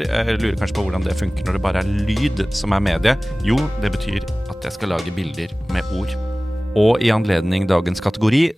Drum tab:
CC |----------------|----------------|----------------|----------------|
HH |x---x-x-x---x---|x---x-x-x---x---|x---x-x-x---x---|x-x-x-x-x---x---|
SD |--------o--o----|--------o-------|--------o--o----|--------o-------|
T2 |o---o---o--o---o|---o--o---o---o-|-o---o---o--o---|o---o--o---o---o|
BD |o-------------o-|o-------------o-|o-------------o-|o-------------o-|

CC |x---------------|----------------|
HH |----------------|----------------|
SD |----------------|----------------|
T2 |----------------|----------------|
BD |o---------------|----------------|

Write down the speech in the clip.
eh, lurer kanskje på hvordan det funker når det bare er lyd som er medie. Jo, det betyr at jeg skal lage bilder med ord. Og i anledning dagens kategori